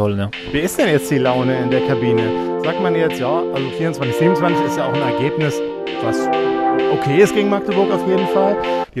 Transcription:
0.10 5.60 F3 medium
0.10 3.75 C4 medium
0.10 3.75 A4 medium
0.33 open hi-hat loud
0.79 open hi-hat medium
1.25 open hi-hat medium
1.72 open hi-hat medium
2.18 open hi-hat loud
2.64 open hi-hat loud
3.10 open hi-hat loud
3.56 open hi-hat medium
3.79 5.62 D4 medium
3.79 5.62 A#4 medium
4.02 open hi-hat loud
4.48 open hi-hat loud
4.95 open hi-hat loud
5.41 open hi-hat medium
5.64 7.47 E3 medium
5.64 8.85 C4 medium
5.64 7.47 G4 medium
5.87 open hi-hat loud
6.33 open hi-hat loud
6.79 open hi-hat loud
7.25 open hi-hat medium
7.48 8.85 F3 medium
7.48 8.85 A4 medium
7.71 open hi-hat medium
8.18 open hi-hat medium
8.64 open hi-hat medium

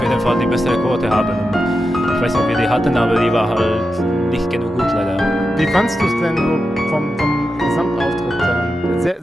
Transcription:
0.00 0.27 A1 medium
0.00 0.28 C5 medium
0.00 0.26 C6 medium
0.06 0.27 A#4 soft
0.06 0.27 A#5 medium
0.26 1.07 F3 soft
0.26 1.07 C4 soft
0.26 1.07 D#4 soft
0.26 0.67 C5 medium
0.26 0.69 C6 medium
0.68 1.08 C#5 medium
0.68 1.11 C#6 medium
1.11 1.53 A1 medium
1.11 1.50 D#5 medium
1.11 1.53 D#6 medium
1.53 2.32 F3 soft
1.53 2.32 C4 soft
1.53 2.33 D#4 soft
1.53 1.92 F5 medium
1.53 1.95 F6 medium
1.95 2.02 D#6 medium
2.04 2.09 F6 medium
2.08 2.35 D#5 medium
2.08 2.35 D#6 medium
2.35 2.75 A#1 medium
2.35 2.55 C#5 medium
2.35 2.55 C#6 loud
2.55 2.94 F#5 medium
2.55 2.96 F#6 medium
2.77 3.55 F3 soft
2.77 3.55 A#3 soft
2.77 3.55 C#4 soft
2.95 3.16 F5 medium
2.95 3.17 F6 medium
3.16 3.55 D#5 medium
3.16 3.58 D#6 medium
3.57 3.97 F2 medium
3.57 4.56 C#5 medium
3.57 4.59 C#6 medium
3.98 4.76 F3 soft
3.98 4.77 A#3 soft
3.98 4.77 C#4 medium
4.79 5.19 A#1 medium
4.79 5.17 E5 medium
4.79 5.19 E6 medium
5.19 5.95 G3 soft
5.19 5.95 A#3 soft
5.19 5.95 C#4 soft
5.19 5.57 G5 medium
5.19 5.59 G6 medium
5.59 5.66 A#6 medium
5.67 5.73 C7 medium
5.74 5.98 A#5 medium
5.74 5.99 A#6 medium
6.00 6.37 A#2 medium
6.00 6.35 C#6 medium
6.00 6.38 C#7 loud
6.37 7.15 G3 soft
6.37 7.15 A#3 soft
6.37 7.15 C#4 soft
6.37 6.75 D#6 medium
6.37 6.78 D#7 medium
6.76 7.16 C#6 medium
6.76 7.18 C#7 medium
7.19 7.58 A#1 medium
7.19 7.57 C6 medium
7.19 7.59 C7 loud
7.60 8.38 F3 soft
7.60 8.38 A#3 soft
7.60 8.38 C#4 soft
7.60 7.99 A#5 medium
7.60 8.01 A#6 medium
8.00 8.29 G#5 medium
8.00 8.31 G#6 medium
8.31 8.41 F#6 medium
8.39 8.81 F2 medium
8.39 9.07 F5 medium
8.39 9.07 F6 medium
8.83 9.07 F3 soft
8.83 9.07 A#3 soft
8.83 9.07 C#4 soft

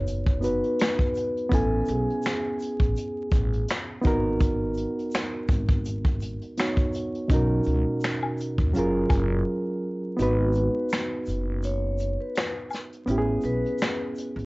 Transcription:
0.00 0.59 F#1 medium
0.00 0.38 B3 medium
0.00 0.39 D#4 medium
0.00 0.40 F#4 medium
0.00 0.41 B4 medium
0.00 0.40 C#5 medium
0.07 closed hi-hat medium
0.07 shaker medium
0.26 kick medium
0.41 1.48 B3 medium
0.41 1.51 D#4 soft
0.41 1.51 F#4 soft
0.41 1.52 B4 medium
0.41 1.48 B4 medium
0.41 closed hi-hat medium
0.41 shaker medium
0.64 closed hi-hat soft
0.79 finger snap medium
0.79 snare loud
0.79 closed hi-hat medium
0.79 shaker medium
0.99 kick medium
1.14 closed hi-hat medium
1.14 shaker soft
1.37 closed hi-hat soft
1.49 1.82 A1 medium
1.49 3.99 B3 medium
1.49 4.00 C#4 medium
1.49 4.01 E4 medium
1.49 1.88 A4 loud
1.49 kick loud
1.49 closed hi-hat medium
1.49 shaker medium
1.54 4.02 G#5 medium
1.85 2.05 B1 medium
1.85 3.65 G#4 medium
1.85 closed hi-hat medium
1.85 shaker soft
2.10 closed hi-hat soft
2.22 finger snap medium
2.22 snare loud
2.22 closed hi-hat medium
2.22 shaker medium
2.59 closed hi-hat medium
2.59 shaker soft
2.80 2.94 A1 medium
2.80 kick medium
2.80 closed hi-hat soft
2.96 closed hi-hat medium
2.96 shaker medium
3.31 3.63 A1 loud
3.31 kick loud
3.31 closed hi-hat medium
3.31 shaker medium
3.53 closed hi-hat soft
3.68 finger snap medium
3.68 snare loud
3.68 closed hi-hat medium
3.68 shaker medium
4.02 4.84 G#1 medium
4.02 6.52 B3 medium
4.02 6.53 D#4 medium
4.02 6.54 F#4 medium
4.02 kick medium
4.02 closed hi-hat medium
4.02 shaker soft
4.07 6.55 A#4 medium
4.40 kick loud
4.40 closed hi-hat medium
4.40 shaker medium
4.74 closed hi-hat medium
4.74 shaker soft
4.99 closed hi-hat soft
5.11 finger snap medium
5.11 snare loud
5.11 closed hi-hat medium
5.11 shaker medium
5.48 6.37 G#1 medium
5.48 kick loud
5.48 closed hi-hat medium
5.48 shaker medium
5.69 kick medium
5.85 closed hi-hat medium
5.85 shaker medium
6.05 kick medium
6.20 closed hi-hat medium
6.20 shaker medium
6.42 closed hi-hat soft
6.57 7.30 B3 soft
6.57 7.30 D#4 soft
6.57 7.31 F#4 medium
6.57 7.31 C#5 medium
6.57 finger snap medium
6.57 snare loud
6.57 closed hi-hat medium
6.57 shaker medium
6.77 kick medium
6.93 closed hi-hat medium
6.93 shaker soft
7.15 closed hi-hat soft
7.28 7.61 B1 loud
7.28 8.70 B2 medium
7.28 8.71 C#4 medium
7.28 8.72 D#4 medium
7.28 kick loud
7.28 closed hi-hat medium
7.28 shaker medium
7.33 8.73 F#4 medium
7.33 8.73 A#4 medium
7.64 7.83 C#2 medium
7.64 closed hi-hat medium
7.64 shaker soft
8.00 finger snap loud
8.00 closed hi-hat medium
8.00 shaker medium
8.04 snare loud
8.22 high woodblock medium
8.37 closed hi-hat medium
8.37 shaker medium
8.58 8.72 D#2 medium
8.58 kick medium
8.73 9.05 F#1 loud
8.73 10.15 F#3 medium
8.73 10.16 C#4 medium
8.73 10.17 F4 medium
8.73 10.17 G#4 medium
8.73 closed hi-hat medium
8.73 shaker medium
8.78 10.18 A#4 medium
9.09 9.41 F#1 loud
9.09 kick loud
9.09 closed hi-hat medium
9.09 high woodblock medium
9.09 shaker medium
10.17 10.67 G#1 loud
10.17 13.03 B3 medium
10.17 13.04 D#4 medium
10.17 13.05 F#4 medium
10.17 closed hi-hat medium
10.17 shaker medium
10.22 13.06 B4 medium
10.53 closed hi-hat soft
10.53 shaker soft
10.57 11.09 B4 medium
10.89 finger snap medium
10.89 snare loud
10.89 closed hi-hat medium
10.89 shaker medium
11.26 12.16 F#1 medium
11.26 closed hi-hat medium
11.26 shaker medium
11.63 12.20 C#5 medium
11.63 closed hi-hat medium
11.63 shaker medium
11.98 closed hi-hat medium
11.98 shaker soft
12.21 12.53 B4 medium
12.36 finger snap medium
12.36 snare loud
12.36 closed hi-hat medium
12.36 shaker medium
12.71 snare soft
12.71 closed hi-hat medium
12.71 high woodblock medium
12.71 shaker soft
12.93 closed hi-hat soft
13.06 13.39 A1 loud
13.06 14.45 B3 medium
13.06 14.45 C#4 medium
13.06 closed hi-hat medium
13.06 shaker medium
13.10 14.45 E4 medium
13.10 13.17 G4 medium
13.18 14.45 G#4 medium
13.41 13.61 B1 medium
13.41 13.97 B4 medium
13.41 closed hi-hat medium
13.41 shaker soft
13.66 closed hi-hat soft
13.78 finger snap medium
13.78 snare loud
13.78 closed hi-hat medium
13.78 shaker medium
14.15 closed hi-hat medium
14.15 shaker soft
14.36 14.45 A1 medium
14.36 closed hi-hat soft

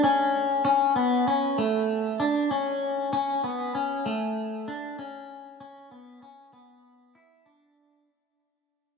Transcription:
0.04 0.64 C#4 medium
0.65 0.95 C#4 medium
0.96 1.27 B3 medium
1.27 1.58 C#4 medium
1.58 2.20 A3 medium
2.20 2.50 D4 medium
2.51 3.12 C#4 medium
3.13 3.43 C#4 medium
3.44 3.74 B3 medium
3.75 4.05 C#4 medium
4.06 4.67 A3 medium
4.68 4.98 D4 medium
4.99 5.59 C#4 medium
5.60 5.91 C#4 medium
5.91 6.22 B3 medium
6.22 6.53 C#4 medium
6.53 7.15 B3 medium
7.15 7.46 E4 medium
7.46 8.07 D4 medium

